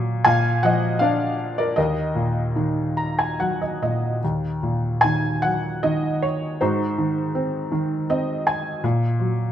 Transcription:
felt piano
Already playing: A#2 F#3
0.25 A#2 F5 G#5
0.63 F3 D#5 F#5
0.99 D4 D5 F5
1.58 A#4 D5
1.76 D#2 A#4 D#5
2.15 A#2
2.56 D#3
2.97 A#5
3.19 G#5
3.40 F#3 F#5
3.62 D#5
3.82 A#2 D#5
4.24 D#2
4.63 A#2
5.01 D#3 G#5
5.42 F#3 F#5
5.83 D#3 D#5
6.22 C#5
6.61 G#2 D#4 F#4 C5
6.98 D#3
7.35 C4
7.72 D#3
8.10 C4 D#5
8.47 G#5
8.84 A#2
9.20 F#3

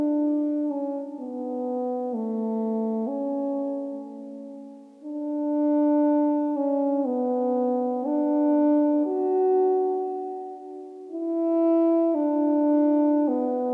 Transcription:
french horn
Already playing: D4
0.71 C#4
1.20 B3
2.15 A3
3.07 C#4
5.04 D4
6.56 C#4
7.05 B3
8.06 D4
9.05 F#4
11.11 E4
12.15 D4
13.28 B3

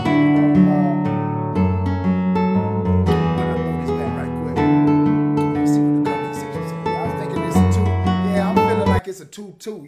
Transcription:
nylon-string guitar
Already playing: A3 F#4
0.05 D3 E4
0.36 A3
0.55 F#3
1.05 A2 A3
1.55 F#2 A4
1.86 C#4
2.04 F#3
2.35 A4
2.54 G#2
2.85 F#2
3.06 E2 E3 B3 F#4 G#4
3.38 F#4
3.56 E3
3.88 G#4
4.06 B2
4.56 D3 A3 E4 A4
4.87 A4
5.06 A3
5.37 A4
5.55 D3
6.05 C#3 A4
6.36 C#4
6.55 E3
6.86 A4
7.05 C#3
7.36 E4
7.54 F#2 F#4
7.85 E4
8.04 F#3 F#4
8.37 F#4
8.55 G#2 A4
8.85 F#2 B4

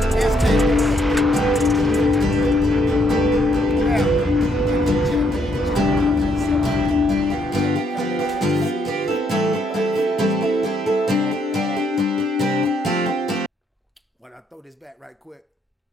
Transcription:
twelve-string acoustic guitar
0.00 A3 C4 E4 A4
0.23 A3 C4 E4 A4
0.45 B2 G3 A3 D4 G4 B4
0.67 A3 D4 G4 B4
0.89 A3 D4 G4 B4
1.10 A3 D4 G4 B4
1.33 B2 G3 A3 D4 G4 B4
1.54 A3 D4 G4 B4
1.76 A3 D4 G4 B4
1.98 A3 D4 G4 B4
2.20 B2 G3 A3 D4 G4 B4
2.43 A3 D4 G4 B4
2.62 A3 D4 G4 B4
2.87 A3 D4 G4 B4
3.09 B2 G3 A3 D4 G4 B4
3.32 A3 D4 G4 B4
3.53 A3 D4 G4 B4
3.77 A3 D4 G4 B4
3.97 G2 D3 F3 B3 D4 B4
4.18 F3 B3 D4 B4
4.41 F3 B3 D4 B4
4.67 F3 B3 D4 B4
4.86 G2 D3 F3 B3 D4 B4
5.10 F3 B3 D4 B4
5.32 F3 B3 D4 B4
5.53 F3 B3 D4 B4
5.75 C3 G3 D4 E4 G4
5.97 D4 E4 G4
6.17 G3 D4 E4
6.21 G4
6.41 D4 E4 G4
6.63 C3 G3 D4 E4 G4
6.88 D4 E4 G4
7.09 G3 D4 E4 G4
7.30 F3 B3 F4 G4
7.52 G2 D3 F3 B3 F4 G4
7.76 F3 B3 F4 G4
7.97 F3 B3 F4 G4
8.19 F3 B3 F4 G4
8.41 G2 D3 F3 B3 F4 G4
8.61 F3 B3 F4 G4
8.85 F3 B3 F4 G4
9.08 G3 C4 E4 A4
9.29 A2 E3 G3 C4 E4 A4
9.53 G3 C4 E4 A4
9.74 G3 C4 E4 A4
9.95 G3 C4 E4 A4
10.18 A2 E3 G3 C4 E4 A4
10.41 G3 C4 E4 A4
10.63 G3 C4 E4 A4
10.86 G3 C4 E4 A4
11.08 C3 G3 C4 D4 G4
11.31 C4 D4 G4
11.54 C3 G3 C4 D4 G4
11.76 C4 D4 G4
11.98 G3 C4 D4 G4
12.18 C4 D4 G4
12.39 C3 G3 C4 D4 G4
12.63 C4 D4 G4
12.85 F3 A3 C4 F4 G4
13.06 C4 F4 G4
13.28 F3 A3 C4 F4 G4

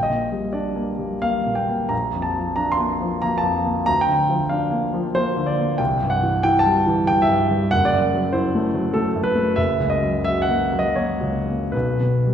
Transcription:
grand piano
Already playing: A#1
0.03 D#5
0.10 A#2
0.32 G3
0.53 D4 D5
0.76 A#3
0.99 G3
1.22 A#3 F5
1.46 A#2
1.55 G5
1.69 A#3
1.89 A#1 A#5
2.13 F2
2.22 A5
2.36 F3
2.56 D4 A#5
2.72 C6
2.79 A#3
3.01 F3
3.22 A#3 A#5
3.38 A5
3.43 F2
3.66 A#3
3.86 D2 A#5
4.01 G5
4.08 D3
4.29 F3
4.49 D4 F5
4.71 A#3
4.93 F3
5.15 A#3 C5
5.37 D3
5.46 D5
5.58 A#3
5.78 C2 G5
6.02 G2
6.10 F#5
6.23 E3
6.43 E4 G5
6.59 A5
6.66 G3
6.87 E3
7.07 G3 G5
7.22 E5
7.29 G2
7.51 G3
7.71 F#1 F#5
7.85 D5
7.93 F#2
8.14 F#3
8.33 E4 C5
8.55 A3
8.75 F#3
8.94 A3 A4
9.16 F#2
9.23 B4
9.35 A3
9.56 F#1 E5
9.79 C#2
9.90 D#5
10.02 F#3
10.24 F#4 E5
10.42 F#5
10.49 A#3
10.72 F#3
10.79 D#5
10.95 A#3 C#5
11.21 C#2
11.48 A#3
11.72 B1 B4
12.00 B2
12.27 G3

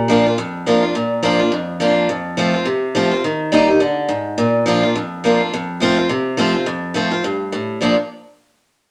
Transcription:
steel-string acoustic guitar
Already playing: A#2
0.08 F3 A#3 D4 F4
0.26 D4 F4
0.38 F2
0.66 F3 A#3 D4 F4
0.82 D4 F4
0.95 A#2
1.23 F3 A#3 D4 F4
1.39 D4 F4
1.52 F2
1.80 F3 A#3 D4 F4
2.09 F2
2.37 F3 A3 C4 F4
2.54 C4 F4
2.65 C3
2.95 F3 A3 C4 F4
3.11 C4 F4
3.24 D#3
3.52 G3 A#3 D#4 G4
3.68 D#4 G4
3.80 D3
4.08 G#2
4.38 A#2
4.66 F3 A#3 D4 F4
4.83 D4 F4
4.96 F2
5.24 F3 A#3 D4 F4
5.40 D4 F4
5.53 F2
5.80 F3 A3 C4 F4
5.97 C4 F4
6.09 C3
6.37 F3 A3 C4 F4
6.54 C4 F4
6.66 F2
6.94 F3 A3 C4 F4
7.11 C4 F4
7.24 G2
7.52 A2
7.81 A#2 F3 A#3 D4 F4

